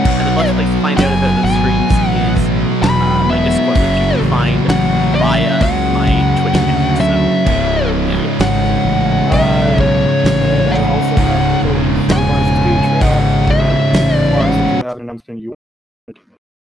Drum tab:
CC |x---------------|----------------|x---------------|----------------|
HH |----o---o---o---|o---o---o---o---|----o---o---o---|o---o---o---o---|
SD |----oo------o---|----o-------o---|----oo------o---|----oo------o---|
BD |o-------o-o-----|o-------o-o-----|o-------o-o-----|o-------o-o-----|